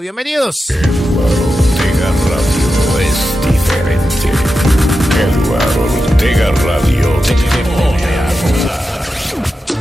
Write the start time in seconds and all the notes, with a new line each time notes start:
0.81 A#1 A#2 F3 A#3 A#4 D5 G#5 C6, kick, closed hi-hat
0.85 C4 D4
0.89 G#4
1.31 D2 C4, closed hi-hat
1.59 A#1, kick
1.79 A#1 G#3 C4 D4, clap, closed hi-hat
2.27 A#1 G#3, kick, closed hi-hat
2.74 G#3 G5, closed hi-hat
3.22 A#2 C4, closed hi-hat
3.50 F2, kick
3.69 G#3, clap, closed hi-hat
4.17 closed hi-hat
4.45 A#2
4.62 C2 C3 F3 A#3 A#4 D5 F5 D6, kick, closed hi-hat
4.66 D4 D#4
4.70 G4
5.12 D#2 A#3, closed hi-hat
5.41 C2
5.60 F3 A#3 D#4, clap, closed hi-hat
6.08 C2 F3, kick, closed hi-hat
6.35 kick
6.56 F3, closed hi-hat
6.83 G2, kick
7.03 G#3, closed hi-hat
7.31 C2 A#3, kick
7.51 F3, clap, closed hi-hat
7.78 C2, kick
7.98 open hi-hat
8.43 A#1 A#2 F3 A#3 D5 G#5 C6, kick, closed hi-hat
8.47 C4 D4
8.51 G#4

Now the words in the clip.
Bienvenidos. Eduardo Ortega Radio es diferente. Eduardo Ortega Radio te, te, pone a gozar.